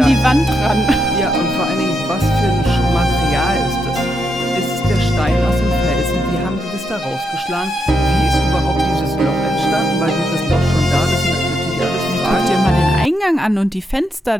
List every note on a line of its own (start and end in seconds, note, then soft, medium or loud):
0.00 2.18 C2 medium
0.00 6.54 C3 medium
0.00 1.34 D#3 medium
0.00 2.62 G3 medium
0.00 1.12 A#3 medium
0.00 0.26 C4 soft
0.00 2.63 C4 medium
0.00 0.30 C4 medium
0.00 2.62 D#4 medium
0.00 0.50 G#5 loud
0.04 0.30 A#3 medium
0.04 0.30 D#4 medium
0.26 0.69 C4 medium
0.48 0.74 A#3 medium
0.48 0.74 C4 medium
0.48 0.74 D#4 medium
0.48 0.90 G4 medium
0.48 1.35 G5 loud
0.70 1.56 C4 medium
0.91 1.17 A#3 medium
0.91 1.17 C4 medium
0.91 1.17 D#4 medium
0.91 1.78 G4 medium
1.13 2.43 A#3 medium
1.33 2.65 D#3 medium
1.33 1.61 A#3 medium
1.33 1.61 C4 medium
1.33 1.61 D#4 loud
1.33 2.23 D#5 loud
1.57 2.00 C4 medium
1.77 2.04 C4 medium
1.77 2.04 D#4 medium
1.77 2.21 G4 medium
2.00 2.86 C4 soft
2.21 2.63 G#1 medium
2.21 2.48 A#3 medium
2.21 2.48 C4 medium
2.21 2.49 D#4 medium
2.21 2.74 G4 medium
2.21 2.64 G5 loud
2.43 2.89 A#3 medium
2.64 4.80 A#1 loud
2.64 6.54 F3 medium
2.64 3.95 F3 medium
2.64 5.25 A#3 medium
2.64 2.92 A#3 medium
2.64 2.92 C4 medium
2.64 6.54 F4 medium
2.64 2.92 F4 medium
2.64 3.97 G5 loud
2.86 3.30 C4 medium
3.08 3.36 A#3 medium
3.08 3.36 C4 medium
3.08 3.51 F4 medium
3.08 3.36 F4 medium
3.31 4.17 C4 medium
3.53 3.79 A#3 medium
3.53 3.79 C4 medium
3.53 4.39 F4 medium
3.53 3.79 F4 medium
3.75 5.04 A#3 soft
3.95 5.26 F3 medium
3.95 4.23 A#3 medium
3.95 4.23 C4 medium
3.95 4.23 F4 loud
3.95 4.83 F5 medium
4.18 4.61 C4 medium
4.40 4.66 A#3 medium
4.40 4.66 C4 medium
4.40 4.82 F4 medium
4.40 4.67 F4 medium
4.62 5.48 C4 soft
4.84 5.25 G#1 medium
4.84 5.10 A#3 medium
4.84 5.10 C4 medium
4.84 5.70 F4 medium
4.84 5.11 F4 medium
4.84 5.24 F5 medium
5.05 6.35 A#3 medium
5.27 6.54 A#1 loud
5.27 6.67 F3 medium
5.27 6.57 G#3 medium
5.27 5.53 A#3 medium
5.27 5.54 C4 medium
5.27 5.54 F4 loud
5.27 6.55 C5 loud
5.49 5.92 C4 medium
5.71 5.97 A#3 medium
5.71 5.97 C4 medium
5.71 6.13 F4 medium
5.71 5.97 F4 medium
5.93 7.17 C4 medium
6.14 6.40 A#3 medium
6.14 6.41 C4 medium
6.14 6.67 F4 medium
6.14 6.41 F4 medium
6.36 6.67 A#3 medium
6.59 7.04 D#5 medium
7.02 7.48 G5 medium
7.46 7.92 G#5 medium
7.88 10.06 C2 loud
7.88 13.05 C3 medium
7.88 10.47 D#3 medium
7.88 10.47 G3 medium
7.88 8.15 G3 loud
7.88 8.15 C4 medium
7.88 10.47 D#4 medium
7.88 8.15 D#4 loud
7.88 8.77 G5 loud
8.33 8.59 G3 medium
8.33 8.59 C4 medium
8.33 8.59 D#4 medium
8.76 9.02 G3 medium
8.76 9.02 C4 medium
8.76 9.02 D#4 medium
8.76 8.98 G5 medium
9.19 9.45 G3 medium
9.19 9.45 C4 loud
9.19 9.46 D#4 loud
9.23 10.11 G5 loud
9.63 9.89 G3 medium
9.63 9.89 C4 medium
9.63 9.89 D#4 medium
10.06 10.47 G1 medium
10.06 10.32 G3 medium
10.06 10.32 C4 medium
10.06 10.32 D#4 medium
10.10 10.54 D#5 loud
10.49 12.63 F1 loud
10.49 13.05 F3 medium
10.49 13.05 A3 medium
10.49 10.76 A3 medium
10.49 10.76 C4 medium
10.49 13.05 F4 medium
10.49 10.76 F4 loud
10.49 11.83 F5 loud
10.93 11.19 A3 medium
10.93 11.19 C4 medium
10.93 11.19 F4 medium
11.37 11.63 A3 medium
11.37 11.63 C4 medium
11.37 11.63 F4 medium
11.80 12.06 A3 loud
11.80 12.06 C4 medium
11.80 12.07 F4 loud
11.80 12.26 D#5 loud
12.23 12.49 A3 medium
12.23 12.50 C4 medium
12.23 12.50 F4 medium
12.23 12.70 G5 loud
12.66 13.05 D2 medium
12.66 12.92 A3 medium
12.66 12.93 C4 medium
12.66 12.93 F4 medium
12.66 13.05 A5 loud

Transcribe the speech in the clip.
an die Wand ran. ja, und vor allen Dingen, was für ein Material ist es? Ist es der Stein aus dem Felsen? Wie haben die das da rausgeschlagen? Wie ist überhaupt dieses Loch entstanden? War dieses Loch schon da? Das sind natürlich alles Ja, guck dir mal den Eingang an und die Fenster.